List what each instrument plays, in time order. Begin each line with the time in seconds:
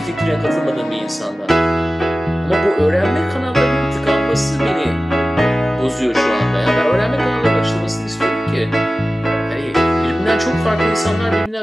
Already playing: picked electric bass A1, string section C#3 E3 A3 E4, grand piano E3 A3 C#4 E4 F#4 E5 F#5
0.18 picked electric bass A1, grand piano E4 E5
0.45 grand piano D#3 B3 C#4 D#4 D#5, string section F#3 B3 D#4
1.49 picked electric bass E2, grand piano E3 E4 F#4 G#4 B4 E5
2.00 grand piano E4 F#4 G#4 B4 E5
2.27 picked electric bass E2
2.51 grand piano E4 F#4 G#4 B4 E5
2.79 picked electric bass F#2
3.03 grand piano E4 F#4 G#4 B4 F#5
3.55 picked electric bass C#2, grand piano C#3 C#4 E4 G#4 C#5 E5
4.07 grand piano C#4 E4 G#4 C#5 E5
4.33 picked electric bass C#2
4.59 grand piano C#4 E4 G#4 C#5 E5
4.67 grand piano F#5
4.85 picked electric bass E2
5.11 grand piano C#4 E4 G#4 C#5 E5
5.37 picked electric bass B1, grand piano B2 B3 D#4 G#4 A4 D#5
5.44 grand piano B4
6.15 grand piano B3 D#4 G#4 B4 C#5
6.41 picked electric bass B1
6.66 grand piano B3 D#4 G#4 B4 D#5
6.92 picked electric bass B1
7.18 grand piano B3 D#4 G#4 B4 F#5
7.44 picked electric bass A1, grand piano A2 C#4 E4 A4 C#5 E5
8.20 grand piano C#4 E4 A4 C#5 E5
8.47 picked electric bass A1
8.72 grand piano C#4 E4 A4 C#5 E5
8.99 picked electric bass A1
9.24 grand piano C#4 E4 A4 C5 E5
9.32 grand piano C#5
9.74 picked electric bass E2, grand piano E3 E4 F#4 G#4 B4 E5, string section E3 G#3 B3 F#4
10.27 grand piano E4 F#4 G#4 B4 E5
10.53 picked electric bass E2
10.78 grand piano E4 F#4 G#4 B4 E5
11.05 picked electric bass F#2
11.31 grand piano E4 F#4 G#4 B4 E5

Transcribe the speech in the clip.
fikrine katılmadığım bir insandan. Ama bu öğrenme kanallarının tıkanması beni bozuyor şu anda. Yani ben öğrenme kanallarının açılmasını istiyorum ki yani birbirinden çok farklı insanlar birbirinden